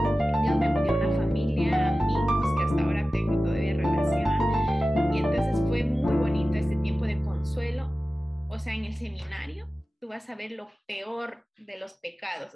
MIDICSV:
0, 0, Header, 1, 3, 480
1, 0, Start_track
1, 0, Key_signature, -1, "minor"
1, 0, Tempo, 280374
1, 805, Time_signature, 4, 2, 24, 8
1, 18137, End_track
2, 0, Start_track
2, 0, Title_t, "Grand piano"
2, 0, Program_c, 0, 0
2, 0, Note_on_c, 0, 65, 52
2, 81, Note_on_c, 0, 74, 72
2, 176, Note_off_c, 0, 65, 0
2, 316, Note_off_c, 0, 74, 0
2, 338, Note_on_c, 0, 77, 85
2, 565, Note_off_c, 0, 77, 0
2, 576, Note_on_c, 0, 81, 83
2, 803, Note_on_c, 0, 53, 46
2, 804, Note_off_c, 0, 81, 0
2, 807, Note_on_c, 0, 62, 46
2, 820, Note_on_c, 0, 79, 69
2, 824, Note_on_c, 0, 64, 54
2, 1045, Note_off_c, 0, 79, 0
2, 1046, Note_on_c, 0, 77, 86
2, 1278, Note_off_c, 0, 77, 0
2, 1294, Note_on_c, 0, 74, 69
2, 1487, Note_off_c, 0, 53, 0
2, 1490, Note_off_c, 0, 62, 0
2, 1498, Note_off_c, 0, 64, 0
2, 1517, Note_on_c, 0, 73, 79
2, 1522, Note_off_c, 0, 74, 0
2, 1747, Note_on_c, 0, 55, 46
2, 1763, Note_on_c, 0, 61, 42
2, 1775, Note_on_c, 0, 64, 51
2, 1967, Note_off_c, 0, 73, 0
2, 2439, Note_off_c, 0, 55, 0
2, 2447, Note_off_c, 0, 61, 0
2, 2453, Note_off_c, 0, 64, 0
2, 2695, Note_on_c, 0, 53, 46
2, 2704, Note_on_c, 0, 62, 46
2, 2716, Note_on_c, 0, 64, 49
2, 2953, Note_on_c, 0, 78, 88
2, 3190, Note_off_c, 0, 78, 0
2, 3192, Note_on_c, 0, 79, 67
2, 3422, Note_on_c, 0, 81, 74
2, 3430, Note_off_c, 0, 79, 0
2, 3620, Note_off_c, 0, 53, 0
2, 3625, Note_off_c, 0, 62, 0
2, 3631, Note_off_c, 0, 64, 0
2, 3665, Note_off_c, 0, 81, 0
2, 3665, Note_on_c, 0, 57, 47
2, 3674, Note_on_c, 0, 58, 46
2, 3683, Note_on_c, 0, 82, 64
2, 3696, Note_on_c, 0, 65, 51
2, 3909, Note_on_c, 0, 86, 102
2, 3915, Note_off_c, 0, 82, 0
2, 4149, Note_off_c, 0, 86, 0
2, 4163, Note_on_c, 0, 85, 78
2, 4395, Note_off_c, 0, 85, 0
2, 4400, Note_on_c, 0, 86, 85
2, 4585, Note_off_c, 0, 57, 0
2, 4590, Note_off_c, 0, 58, 0
2, 4601, Note_off_c, 0, 65, 0
2, 4621, Note_on_c, 0, 53, 46
2, 4636, Note_on_c, 0, 62, 46
2, 4640, Note_on_c, 0, 64, 57
2, 4950, Note_off_c, 0, 53, 0
2, 4958, Note_off_c, 0, 62, 0
2, 4960, Note_off_c, 0, 64, 0
2, 5533, Note_off_c, 0, 86, 0
2, 5597, Note_on_c, 0, 55, 45
2, 5603, Note_on_c, 0, 61, 44
2, 5620, Note_on_c, 0, 64, 53
2, 6511, Note_off_c, 0, 55, 0
2, 6515, Note_off_c, 0, 61, 0
2, 6524, Note_off_c, 0, 64, 0
2, 6562, Note_on_c, 0, 53, 48
2, 6569, Note_on_c, 0, 62, 47
2, 6577, Note_on_c, 0, 81, 80
2, 6583, Note_on_c, 0, 64, 49
2, 6803, Note_off_c, 0, 81, 0
2, 6809, Note_on_c, 0, 74, 69
2, 6970, Note_on_c, 0, 76, 51
2, 7008, Note_off_c, 0, 76, 0
2, 7039, Note_off_c, 0, 74, 0
2, 7049, Note_on_c, 0, 77, 69
2, 7246, Note_off_c, 0, 53, 0
2, 7250, Note_off_c, 0, 62, 0
2, 7257, Note_off_c, 0, 64, 0
2, 7279, Note_off_c, 0, 77, 0
2, 7281, Note_on_c, 0, 81, 86
2, 7513, Note_on_c, 0, 57, 48
2, 7514, Note_off_c, 0, 81, 0
2, 7524, Note_on_c, 0, 58, 44
2, 7533, Note_on_c, 0, 82, 86
2, 7534, Note_on_c, 0, 65, 53
2, 7761, Note_off_c, 0, 82, 0
2, 7768, Note_on_c, 0, 81, 90
2, 7837, Note_off_c, 0, 57, 0
2, 7842, Note_off_c, 0, 58, 0
2, 7847, Note_off_c, 0, 65, 0
2, 7998, Note_off_c, 0, 81, 0
2, 8012, Note_on_c, 0, 79, 75
2, 8239, Note_on_c, 0, 76, 79
2, 8240, Note_off_c, 0, 79, 0
2, 8473, Note_off_c, 0, 76, 0
2, 8476, Note_on_c, 0, 53, 52
2, 8486, Note_on_c, 0, 62, 44
2, 8494, Note_on_c, 0, 77, 81
2, 8496, Note_on_c, 0, 64, 54
2, 8721, Note_off_c, 0, 77, 0
2, 8727, Note_on_c, 0, 69, 63
2, 8958, Note_off_c, 0, 69, 0
2, 8969, Note_on_c, 0, 74, 70
2, 9164, Note_off_c, 0, 53, 0
2, 9169, Note_off_c, 0, 62, 0
2, 9174, Note_off_c, 0, 64, 0
2, 9199, Note_off_c, 0, 74, 0
2, 9211, Note_on_c, 0, 79, 70
2, 9460, Note_on_c, 0, 55, 42
2, 9466, Note_on_c, 0, 61, 43
2, 9481, Note_on_c, 0, 64, 50
2, 9654, Note_off_c, 0, 79, 0
2, 9771, Note_off_c, 0, 55, 0
2, 9774, Note_off_c, 0, 61, 0
2, 9783, Note_off_c, 0, 64, 0
2, 10340, Note_on_c, 0, 53, 67
2, 10384, Note_on_c, 0, 57, 63
2, 10431, Note_on_c, 0, 62, 63
2, 10472, Note_on_c, 0, 64, 71
2, 16713, Note_off_c, 0, 53, 0
2, 16735, Note_off_c, 0, 57, 0
2, 16759, Note_off_c, 0, 62, 0
2, 16779, Note_off_c, 0, 64, 0
2, 18137, End_track
3, 0, Start_track
3, 0, Title_t, "Fingered electric bass"
3, 0, Program_c, 1, 33
3, 0, Note_on_c, 1, 31, 93
3, 278, Note_off_c, 1, 31, 0
3, 328, Note_on_c, 1, 38, 75
3, 1433, Note_off_c, 1, 38, 0
3, 1518, Note_on_c, 1, 33, 91
3, 2190, Note_off_c, 1, 33, 0
3, 2239, Note_on_c, 1, 38, 78
3, 3348, Note_off_c, 1, 38, 0
3, 3437, Note_on_c, 1, 31, 79
3, 4109, Note_off_c, 1, 31, 0
3, 4163, Note_on_c, 1, 38, 77
3, 5270, Note_off_c, 1, 38, 0
3, 5361, Note_on_c, 1, 33, 88
3, 6031, Note_off_c, 1, 33, 0
3, 6089, Note_on_c, 1, 38, 73
3, 7193, Note_off_c, 1, 38, 0
3, 7283, Note_on_c, 1, 31, 78
3, 7953, Note_off_c, 1, 31, 0
3, 8007, Note_on_c, 1, 38, 73
3, 9113, Note_off_c, 1, 38, 0
3, 9200, Note_on_c, 1, 33, 80
3, 9871, Note_off_c, 1, 33, 0
3, 9921, Note_on_c, 1, 38, 73
3, 10346, Note_off_c, 1, 38, 0
3, 10404, Note_on_c, 1, 38, 81
3, 16745, Note_off_c, 1, 38, 0
3, 18137, End_track
0, 0, End_of_file